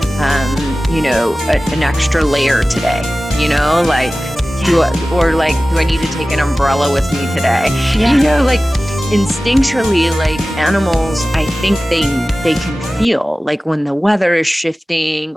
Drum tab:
HH |x-x-x-x-x-x-x-x-|x-x-x-x-x-x-x-x-|x-x-x-x-x-x-x-x-|x-x-x-x-x-x-x-x-|
SD |----o-------o---|----o-------o---|----o------oo---|----o-------o---|
BD |o-----o----o----|o--o------o-----|o-----o----o----|o--o------o-----|

HH |x-x-x-x-x-x-x-x-|x-x-x-x-x-x-x-x-|
SD |----o-------o---|----o-------o---|
BD |o-----o----o----|o--o------o-----|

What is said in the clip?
um you know a, an extra layer today you know like yeah. do I, or like do i need to take an umbrella with me today yeah. you know like instinctually like animals i think they they can feel like when the weather is shifting